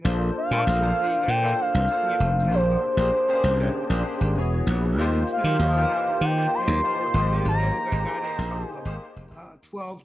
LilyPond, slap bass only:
\new Staff \with { instrumentName = "Slap bass" } { \clef bass \time 4/4 \key bes \major \tempo 4 = 97 bes,,8 r16 bes,16 bes,,8 r8 bes,8 r16 c,16 r8 f,,8 | bes,,8 r16 bes,,16 r8 c,8 r16 bes,,16 r16 aes,,16 e,,8 bes,,8 | ees,8 r16 ees16 ees,8 r8 ees8 r16 ees,16 r8 aes,,8 | aes,,8 r16 aes,,16 r8 bes,,8 r16 aes,,16 r16 f,,16 g,,8 ees,8 | }